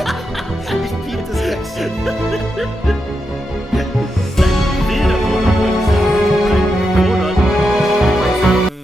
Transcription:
0.00 1.29 E3 soft
0.00 1.30 G3 soft
0.00 1.30 B3 soft
0.00 2.80 E4 soft
0.00 1.30 F#4 soft
0.00 1.30 B4 soft
0.00 1.30 F#5 soft
0.06 0.14 E1 soft
0.06 0.15 E2 soft
0.06 0.15 G4 soft
0.06 0.14 B4 soft
0.27 0.35 E1 soft
0.27 0.36 E2 soft
0.27 0.36 G4 soft
0.27 0.35 E5 soft
0.49 0.57 E1 soft
0.49 0.57 E2 soft
0.49 0.58 G4 soft
0.49 0.57 B4 soft
0.70 0.78 E1 medium
0.70 0.79 E2 medium
0.70 0.90 G4 medium
0.91 1.00 E1 soft
0.91 0.99 E2 soft
0.91 0.99 G4 medium
0.91 0.99 B4 soft
1.12 1.21 E1 soft
1.12 1.21 E2 soft
1.12 1.20 G4 soft
1.12 1.20 E5 soft
1.32 1.41 A1 medium
1.32 1.42 A2 medium
1.32 2.81 E3 medium
1.32 2.84 A3 medium
1.32 2.81 A3 medium
1.32 2.84 C4 medium
1.32 2.81 E4 medium
1.32 1.53 E4 medium
1.32 1.54 A4 medium
1.32 2.84 C5 medium
1.32 2.84 E5 medium
1.32 2.81 E5 medium
1.32 taiko medium
1.54 1.63 A1 soft
1.54 1.63 A2 soft
1.54 1.62 A4 soft
1.54 1.64 A4 soft
1.75 1.84 A1 soft
1.75 1.84 A2 soft
1.75 1.85 A4 soft
1.75 1.83 C5 soft
1.97 2.06 A1 soft
1.97 2.05 A2 soft
1.97 2.05 A4 soft
1.97 2.07 A4 soft
1.97 taiko soft
2.17 2.27 A1 medium
2.17 2.26 A2 medium
2.17 2.38 E4 medium
2.17 2.39 A4 medium
2.39 2.49 A1 soft
2.39 2.49 A2 soft
2.39 2.47 A4 soft
2.39 2.49 A4 soft
2.61 2.71 A1 soft
2.61 2.71 A2 soft
2.61 2.71 A4 soft
2.61 2.69 C5 soft
2.83 2.93 C#2 medium
2.83 2.93 C#3 soft
2.83 4.16 C#3 soft
2.83 4.37 G#3 soft
2.83 4.14 G#3 soft
2.83 4.15 B3 soft
2.83 4.37 F4 soft
2.83 3.04 F4 soft
2.83 4.13 F4 soft
2.83 3.05 G#4 medium
2.83 4.37 B4 soft
2.83 4.36 C#5 soft
2.83 4.15 F5 soft
2.83 taiko medium
2.83 reverse cymbal soft
3.06 3.15 C#2 soft
3.06 3.15 C#3 soft
3.06 3.14 G#4 soft
3.06 3.15 G#4 soft
3.27 3.37 C#2 soft
3.27 3.37 C#3 soft
3.27 3.38 G#4 soft
3.27 3.35 B4 soft
3.49 3.59 C#2 soft
3.49 3.59 C#3 soft
3.49 3.57 G#4 soft
3.49 3.60 G#4 soft
3.72 3.81 C#2 medium
3.72 3.80 C#3 medium
3.72 3.92 F4 soft
3.72 3.93 G#4 soft
3.72 taiko high medium
3.94 4.02 C#2 soft
3.94 4.02 C#3 soft
3.94 4.02 G#4 soft
3.94 4.03 G#4 soft
3.94 taiko low-mid medium
4.16 4.24 C#2 soft
4.16 4.24 C#3 soft
4.16 4.25 G#4 soft
4.16 4.24 B4 soft
4.16 taiko low medium
4.37 4.46 F#2 medium
4.37 4.98 F#2 loud
4.37 7.33 F#3 medium
4.37 4.58 F#3 medium
4.37 4.77 C#4 medium
4.37 4.78 C#4 medium
4.37 8.69 F#4 medium
4.37 7.33 F#4 medium
4.37 7.33 C#5 medium
4.37 4.78 C#5 loud
4.37 7.33 F#5 medium
4.37 7.33 C#6 medium
4.37 4.78 C#6 medium
4.37 4.83 C#6 medium
4.37 concert bass drum medium
4.37 taiko loud
4.37 crash medium
4.37 impact medium
4.60 4.68 F#2 medium
4.60 4.68 F3 medium
4.60 taiko mid medium
4.81 5.87 A3 medium
4.81 5.85 A3 medium
4.81 5.86 A4 medium
4.81 5.88 A5 medium
4.81 taiko mid medium
5.02 5.11 F#2 medium
5.02 5.22 F#3 medium
5.02 taiko medium
5.24 5.32 F#2 medium
5.24 5.32 F3 medium
5.45 5.53 F#2 loud
5.45 5.65 F#3 medium
5.45 taiko medium
5.87 5.96 F#2 medium
5.87 6.08 F#3 medium
5.87 6.73 G#3 medium
5.87 6.72 G#3 medium
5.87 6.71 G#4 loud
5.87 6.72 G#5 medium
5.87 taiko loud
6.09 6.19 F#2 medium
6.09 6.17 F3 medium
6.09 taiko mid medium
6.31 taiko mid medium
6.52 6.60 F#2 medium
6.52 6.72 F#3 medium
6.52 taiko medium
6.73 6.81 F#2 medium
6.73 6.82 F3 medium
6.73 7.36 F#3 medium
6.73 7.37 F#4 loud
6.73 7.35 F#5 medium
6.73 7.38 F#5 medium
6.94 7.02 F#2 loud
6.94 7.14 F#3 medium
6.94 taiko medium
7.36 7.45 B1 medium
7.36 7.57 F#3 loud
7.36 8.20 G#3 loud
7.36 8.21 G#3 medium
7.36 8.69 B3 loud
7.36 8.20 G#4 loud
7.36 8.69 B4 loud
7.36 8.69 B4 medium
7.36 8.69 D5 loud
7.36 8.69 F#5 medium
7.36 8.23 G#5 medium
7.36 8.22 G#5 loud
7.36 8.69 D6 medium
7.36 taiko loud
7.58 7.66 B1 medium
7.58 7.67 F3 medium
7.58 taiko mid medium
7.80 taiko mid medium
8.01 8.09 B1 medium
8.01 8.21 F#3 loud
8.01 taiko medium
8.21 8.30 B1 medium
8.21 8.29 F3 medium
8.21 8.69 F#3 medium
8.21 8.69 F#4 loud
8.21 8.69 F#5 medium
8.43 8.51 B1 loud
8.43 8.63 F#3 loud
8.43 taiko medium

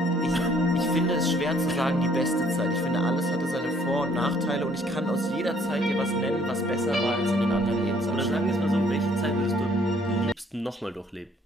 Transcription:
0.00 3.59 F3 medium
0.00 3.59 A#3 medium
0.00 5.01 C4 medium
0.00 3.60 D#4 medium
0.00 3.59 A#4 medium
0.00 6.57 C5 medium
0.00 3.63 A#5 medium
1.37 4.11 A#4 medium
1.68 4.41 D5 medium
3.59 10.32 G2 medium
3.59 10.32 G3 medium
3.59 10.32 A#3 medium
3.59 7.32 G4 medium
3.59 10.32 A#4 medium
3.99 10.32 A#3 medium
4.65 10.32 F4 medium
5.81 9.54 A#4 medium
6.10 10.32 A5 medium
6.14 10.32 D5 medium
6.93 10.32 D5 medium
10.28 10.32 A#4 medium

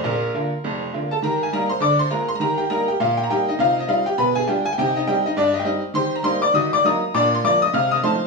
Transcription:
0.04 0.29 A#1 medium
0.04 0.30 A#2 medium
0.04 0.95 A#4 medium
0.34 0.51 D3 soft
0.34 0.51 A#3 soft
0.34 0.51 F4 soft
0.64 0.89 F1 soft
0.64 0.89 F2 soft
0.93 1.10 D3 soft
0.93 1.10 A#3 soft
0.93 1.10 F4 soft
1.11 1.23 A4 soft
1.11 1.21 A5 medium
1.22 1.48 D#3 medium
1.22 1.41 G4 soft
1.22 1.42 A#4 medium
1.22 1.40 A#5 medium
1.43 1.51 G#5 medium
1.52 1.69 G3 soft
1.52 1.69 A#3 soft
1.52 1.69 D#4 soft
1.52 1.70 A#4 medium
1.52 1.68 A#5 medium
1.69 1.82 C5 medium
1.69 1.80 C6 medium
1.80 2.06 D3 medium
1.80 1.99 D5 medium
1.80 1.97 D6 loud
1.99 2.11 C5 medium
1.99 2.10 C6 medium
2.10 2.27 G#3 soft
2.10 2.27 A#3 soft
2.10 2.27 F4 soft
2.10 2.28 A#4 medium
2.10 2.26 A#5 medium
2.28 2.35 C6 medium
2.35 2.39 A#5 medium
2.40 2.65 D#3 medium
2.40 2.57 G4 soft
2.40 2.58 A#4 medium
2.40 2.56 A#5 loud
2.58 2.70 G4 medium
2.58 2.68 G5 medium
2.70 2.86 G3 soft
2.70 2.86 A#3 soft
2.70 2.87 D#4 soft
2.70 2.87 A#4 medium
2.70 2.85 A#5 medium
2.88 3.00 G4 medium
2.88 2.98 G5 medium
3.00 3.25 A#2 medium
3.00 3.17 F4 medium
3.00 3.15 F5 medium
3.17 3.23 G5 medium
3.23 3.29 A#5 medium
3.30 3.46 G3 soft
3.30 3.46 A#3 soft
3.30 3.46 D#4 soft
3.30 3.47 G4 medium
3.30 3.45 G5 medium
3.48 3.59 D#4 medium
3.48 3.58 D#5 medium
3.59 3.84 C3 medium
3.59 3.77 D#4 soft
3.59 3.78 F4 medium
3.59 3.76 F5 loud
3.80 3.88 D#5 medium
3.88 4.04 G3 soft
3.88 4.04 C4 soft
3.88 4.05 D#4 soft
3.88 4.05 F4 medium
3.88 4.03 F5 medium
4.06 4.18 G4 medium
4.06 4.16 G5 medium
4.18 4.43 B2 medium
4.18 4.35 B4 medium
4.18 4.33 B5 loud
4.35 4.47 G#4 medium
4.35 4.45 G#5 medium
4.47 4.64 G3 soft
4.47 4.63 D4 soft
4.47 4.64 F4 soft
4.47 4.64 G4 medium
4.47 4.62 G5 medium
4.65 4.71 G#5 loud
4.73 4.78 G5 medium
4.78 5.02 C3 medium
4.78 4.95 D#4 soft
4.78 4.95 G4 medium
4.78 4.93 G5 loud
4.96 5.07 D#4 medium
4.96 5.06 D#5 medium
5.07 5.23 G3 soft
5.07 5.24 C4 soft
5.07 5.24 D#4 medium
5.07 5.24 G4 medium
5.07 5.22 G5 medium
5.26 5.37 D#4 medium
5.26 5.35 D#5 medium
5.37 5.61 G2 medium
5.37 5.53 D4 medium
5.37 5.52 D5 medium
5.54 5.59 D#5 medium
5.60 5.65 G5 medium
5.64 5.81 G3 soft
5.64 5.81 C4 soft
5.64 5.82 D#4 medium
5.64 5.80 D#5 medium
5.94 6.19 D#3 medium
5.94 6.12 G4 medium
5.94 6.14 C5 medium
5.94 6.11 C6 loud
6.16 6.23 A#5 medium
6.23 6.39 G3 soft
6.23 6.40 A#3 soft
6.23 6.40 D#4 medium
6.23 6.41 C5 medium
6.23 6.39 C6 loud
6.42 6.54 D5 medium
6.42 6.52 D6 loud
6.54 6.79 D#3 medium
6.54 6.71 F#4 medium
6.54 6.71 D#5 medium
6.54 6.69 D#6 loud
6.73 6.84 D5 medium
6.73 6.83 D6 loud
6.84 7.00 F#3 soft
6.84 7.01 A#3 soft
6.84 7.01 D#4 medium
6.84 7.12 D#5 medium
6.84 7.12 A#5 medium
6.84 7.10 D#6 medium
7.14 7.39 A#2 medium
7.14 7.31 D4 medium
7.14 7.33 D5 medium
7.14 7.30 D6 loud
7.35 7.42 C6 medium
7.44 7.60 F3 soft
7.44 7.60 A#3 medium
7.44 7.60 F4 medium
7.44 7.61 D5 medium
7.44 7.58 D6 loud
7.62 7.73 D#5 medium
7.62 7.71 D#6 loud
7.73 7.98 C3 medium
7.73 7.90 F5 medium
7.73 7.88 F6 loud
7.91 8.02 D#5 medium
7.91 8.01 D#6 loud
8.03 8.19 F3 soft
8.03 8.19 A3 soft
8.03 8.19 D#4 soft
8.03 8.26 C5 medium
8.03 8.26 A5 medium
8.03 8.26 C6 medium

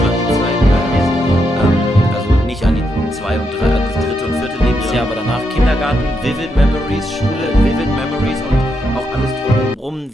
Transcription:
0.00 0.62 A#2 medium
0.00 2.30 F3 medium
0.00 0.62 A#3 medium
0.00 0.61 D4 medium
0.00 2.38 F4 medium
0.00 1.62 D5 medium
0.28 0.36 A#1 medium
0.28 0.42 A#1 medium
0.28 0.36 A#2 medium
0.28 0.37 D3 medium
0.61 0.69 F1 medium
0.61 0.75 F1 medium
0.61 0.70 F2 medium
0.61 2.27 C3 medium
0.61 0.93 G#3 medium
0.61 2.27 G#3 medium
0.61 2.31 C4 medium
0.61 taiko medium
0.94 1.02 F1 soft
0.94 1.09 F1 soft
0.94 1.04 F2 medium
0.94 1.02 F3 soft
0.94 taiko low-mid soft
1.28 1.37 F1 soft
1.28 1.42 F1 medium
1.28 1.37 F2 soft
1.28 1.36 C3 soft
1.62 1.70 F1 medium
1.62 1.76 F1 medium
1.62 1.71 F2 medium
1.62 1.93 G#3 medium
1.62 2.42 C5 medium
1.62 taiko high medium
1.96 2.04 F1 medium
1.96 2.10 F1 soft
1.96 2.04 F2 soft
1.96 2.04 F3 soft
1.96 taiko mid medium
2.29 2.37 F1 medium
2.29 2.43 F1 soft
2.29 2.38 F2 soft
2.29 2.37 C3 soft
2.29 taiko low medium
2.62 2.70 D#2 medium
2.62 2.71 D#2 medium
2.62 3.58 D#3 medium
2.62 2.93 A#3 medium
2.62 6.52 D#4 medium
2.62 4.56 G4 medium
2.62 4.57 G4 soft
2.62 6.52 D#5 soft
2.62 taiko medium
2.95 3.03 D#2 soft
2.95 3.04 D#2 soft
2.95 3.04 G#3 soft
3.28 3.36 D#2 soft
3.28 3.37 D#2 soft
3.28 3.38 A#3 soft
3.62 3.70 D#2 medium
3.62 3.93 A#3 medium
3.62 taiko medium
3.95 4.03 D#2 soft
3.95 4.04 D#2 soft
3.95 4.04 G#3 soft
4.27 4.35 D#2 soft
4.27 4.37 D#2 soft
4.27 4.36 A#3 soft
4.60 4.68 B1 medium
4.60 4.69 B2 medium
4.60 6.52 F#3 medium
4.60 4.91 B3 soft
4.60 6.52 F#4 soft
4.60 taiko medium
4.93 5.02 B1 soft
4.93 5.01 B2 soft
4.93 5.02 A#3 soft
5.26 5.34 B1 soft
5.26 5.34 B2 soft
5.26 5.34 B3 soft
5.58 5.66 B1 soft
5.58 5.67 B2 medium
5.58 5.89 B3 medium
5.58 taiko medium
5.91 5.99 B1 soft
5.91 5.99 B2 soft
5.91 5.99 A#3 soft
6.23 6.32 B1 soft
6.23 6.33 B2 soft
6.23 6.31 B3 soft
6.54 6.65 G1 medium
6.54 6.65 G2 medium
6.54 6.86 A#3 medium
6.54 8.47 A#3 medium
6.54 8.47 D4 medium
6.54 9.74 G4 soft
6.54 8.47 D5 soft
6.54 taiko medium
6.89 6.97 G1 soft
6.89 6.97 G2 soft
6.89 6.97 G3 soft
7.21 7.29 G1 soft
7.21 7.29 G2 soft
7.21 7.29 A#3 soft
7.53 7.62 G1 soft
7.53 7.61 G2 medium
7.53 7.84 A#3 medium
7.53 taiko medium
7.86 7.95 G1 soft
7.86 7.94 G2 soft
7.86 7.95 G3 soft
8.19 8.27 G1 soft
8.19 8.27 G2 soft
8.19 8.28 A#3 medium
8.51 8.60 C2 medium
8.51 8.59 C3 medium
8.51 8.82 C4 soft
8.51 9.74 D#4 medium
8.51 9.74 G4 medium
8.51 9.74 D#5 soft
8.51 taiko medium
8.83 8.92 C2 soft
8.83 8.91 C3 soft
8.83 8.92 A#3 soft
9.16 9.25 C2 soft
9.16 9.24 C3 soft
9.16 9.24 C4 soft
9.49 9.57 C2 medium
9.49 9.57 C3 medium
9.49 9.74 C4 medium
9.49 taiko mid medium

